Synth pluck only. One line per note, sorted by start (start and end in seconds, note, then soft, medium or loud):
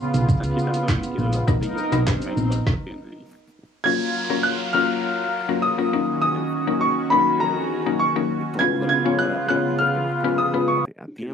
0.00 0.11 G#3 medium
0.00 0.11 C#4 medium
0.00 0.11 F4 medium
0.00 0.11 B4 loud
1.47 1.69 F#3 medium
1.47 1.69 B3 medium
1.47 1.69 D#4 medium
1.47 1.69 A#4 loud
1.92 2.34 F#3 medium
1.92 2.34 B3 medium
1.92 2.34 D#4 medium
1.92 2.35 A#4 loud
3.85 4.06 F#3 medium
3.85 4.06 A#3 medium
3.85 4.06 C#4 medium
3.85 4.07 F4 medium
3.85 4.07 A#4 medium
4.30 4.51 F#3 medium
4.30 4.51 A#3 medium
4.30 4.51 C#4 medium
4.30 4.51 F4 medium
4.30 4.51 A#4 medium
4.74 5.09 F#3 medium
4.74 5.09 A#3 medium
4.74 5.10 C#4 medium
4.74 5.10 F4 medium
4.74 5.10 A#4 medium
5.48 5.63 F#3 medium
5.48 5.63 A#3 medium
5.48 5.63 C#4 medium
5.48 5.63 F4 medium
5.48 5.63 A#4 medium
5.78 5.92 F#3 medium
5.78 5.92 A#3 medium
5.78 5.92 C#4 medium
5.78 5.93 F4 medium
5.78 5.92 A#4 medium
5.93 6.53 F#3 medium
5.93 6.53 A#3 medium
5.93 6.53 C#4 medium
5.93 6.53 D#4 medium
5.93 6.53 A#4 medium
6.67 6.88 F#3 medium
6.67 6.88 A#3 medium
6.67 6.89 C#4 medium
6.67 6.89 D#4 medium
6.67 6.89 A#4 medium
7.12 7.47 F#3 medium
7.12 7.47 A#3 medium
7.12 7.47 C#4 medium
7.12 7.47 D#4 medium
7.12 7.47 A#4 medium
7.86 8.00 F#3 medium
7.86 8.00 A#3 medium
7.86 8.00 C#4 medium
7.86 8.00 D#4 medium
7.86 8.01 A#4 medium
8.16 8.37 F#3 medium
8.16 8.37 A#3 medium
8.16 8.37 C#4 medium
8.16 8.37 D#4 medium
8.16 8.37 A#4 medium
8.60 8.82 G#3 medium
8.60 8.82 B3 medium
8.60 8.82 C#4 medium
8.60 8.82 F4 medium
8.60 8.82 B4 medium
9.05 9.26 G#3 medium
9.05 9.26 B3 medium
9.05 9.26 C#4 medium
9.05 9.26 F4 medium
9.05 9.26 C#5 medium
9.50 9.85 G#3 medium
9.50 9.85 B3 medium
9.50 9.85 C#4 medium
9.50 9.85 F4 medium
9.50 9.85 C#5 medium
10.24 10.38 G#3 medium
10.24 10.38 B3 medium
10.24 10.38 C#4 medium
10.24 10.38 F4 medium
10.24 10.38 B4 medium
10.54 10.75 G#3 medium
10.54 10.75 B3 medium
10.54 10.75 C#4 medium
10.54 10.75 F4 medium
10.54 10.75 B4 medium